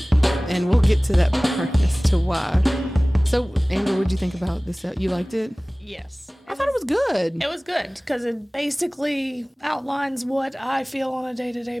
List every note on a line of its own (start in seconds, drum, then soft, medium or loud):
0.12 kick medium
0.12 closed hi-hat medium
0.23 snare loud
0.23 closed hi-hat medium
0.23 tambourine loud
0.54 closed hi-hat medium
0.73 kick loud
0.73 closed hi-hat medium
0.83 kick loud
0.83 closed hi-hat medium
0.83 tambourine medium
1.14 kick medium
1.14 closed hi-hat medium
1.14 tambourine medium
1.33 snare medium
1.33 closed hi-hat medium
1.44 snare loud
1.44 closed hi-hat medium
1.44 tambourine loud
1.74 kick loud
1.74 open hi-hat medium
1.74 tambourine medium
1.94 closed hi-hat medium
2.04 kick loud
2.04 closed hi-hat medium
2.04 tambourine medium
2.34 closed hi-hat medium
2.34 tambourine medium
2.54 kick loud
2.54 closed hi-hat medium
2.65 snare loud
2.65 closed hi-hat medium
2.65 tambourine loud
2.95 kick medium
2.95 closed hi-hat medium
3.15 kick loud
3.15 closed hi-hat medium
3.26 closed hi-hat medium
3.26 tambourine medium
3.56 kick medium
3.56 closed hi-hat medium
3.56 tambourine medium
3.75 snare medium
3.75 closed hi-hat medium
3.86 snare loud
3.86 closed hi-hat medium
3.86 tambourine loud
4.06 kick loud
4.17 open hi-hat medium
4.17 tambourine medium
4.36 closed hi-hat medium
4.47 kick loud
4.47 closed hi-hat medium
4.47 tambourine medium
4.77 closed hi-hat medium
4.77 tambourine medium
4.96 kick loud
4.96 closed hi-hat medium
5.07 snare loud
5.07 closed hi-hat loud
5.07 tambourine loud
5.38 closed hi-hat medium
5.58 kick loud
5.58 closed hi-hat medium
5.68 kick loud
5.68 closed hi-hat medium
5.68 tambourine medium
5.98 kick medium
5.98 closed hi-hat medium
5.98 tambourine medium
6.18 closed hi-hat medium
6.28 snare loud
6.28 closed hi-hat medium
6.28 tambourine loud
6.59 kick loud
6.59 open hi-hat medium
6.59 tambourine medium
6.79 closed hi-hat medium
6.90 kick loud
6.90 closed hi-hat medium
6.90 tambourine medium
7.20 closed hi-hat medium
7.20 tambourine medium
7.39 kick loud
7.39 closed hi-hat medium
7.50 snare loud
7.50 closed hi-hat loud
7.50 tambourine loud
7.80 kick loud
7.80 closed hi-hat medium
8.00 kick loud
8.00 closed hi-hat medium
8.11 closed hi-hat medium
8.11 tambourine medium
8.41 kick medium
8.41 closed hi-hat medium
8.41 tambourine medium
8.60 snare medium
8.60 closed hi-hat medium